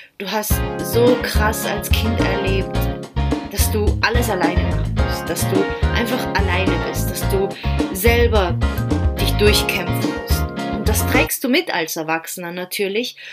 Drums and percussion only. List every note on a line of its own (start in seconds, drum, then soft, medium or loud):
0.51 kick loud
0.51 closed hi-hat medium
0.79 closed hi-hat medium
1.07 snare loud
1.07 closed hi-hat medium
1.35 kick medium
1.35 snare soft
1.35 closed hi-hat medium
1.64 closed hi-hat medium
1.90 kick loud
1.90 open hi-hat medium
2.06 closed hi-hat soft
2.19 snare medium
2.19 closed hi-hat medium
2.47 snare soft
2.47 closed hi-hat medium
2.61 closed hi-hat soft
2.75 closed hi-hat medium
3.03 closed hi-hat medium
3.18 snare soft
3.31 snare loud
3.31 closed hi-hat medium
3.59 kick medium
3.59 closed hi-hat medium
3.87 kick loud
3.87 closed hi-hat medium
4.14 kick loud
4.14 open hi-hat medium
4.29 closed hi-hat medium
4.43 snare loud
4.43 closed hi-hat medium
4.57 kick medium
4.71 snare soft
4.71 closed hi-hat medium
4.85 closed hi-hat soft
4.99 kick loud
4.99 closed hi-hat medium
5.27 closed hi-hat medium
5.55 snare loud
5.55 closed hi-hat medium
5.83 kick medium
5.83 snare soft
5.83 closed hi-hat medium
6.12 closed hi-hat medium
6.38 kick medium
6.38 open hi-hat medium
6.53 closed hi-hat soft
6.67 snare loud
6.67 closed hi-hat medium
6.95 snare soft
6.95 closed hi-hat medium
7.23 closed hi-hat medium
7.51 closed hi-hat medium
7.79 snare loud
7.79 closed hi-hat medium
8.07 kick medium
8.07 closed hi-hat medium
8.21 kick medium
8.35 kick loud
8.35 closed hi-hat medium
8.62 kick loud
8.62 open hi-hat medium
8.77 closed hi-hat medium
8.91 snare loud
8.91 closed hi-hat medium
9.05 kick medium
9.19 snare soft
9.19 closed hi-hat medium
9.47 kick loud
9.47 closed hi-hat medium
9.75 closed hi-hat medium
10.02 snare loud
10.02 closed hi-hat medium
10.02 tambourine medium
10.30 kick medium
10.30 snare soft
10.30 closed hi-hat medium
10.59 closed hi-hat medium
10.86 kick medium
10.86 open hi-hat medium
11.01 closed hi-hat soft
11.14 snare loud
11.14 closed hi-hat medium
11.14 tambourine medium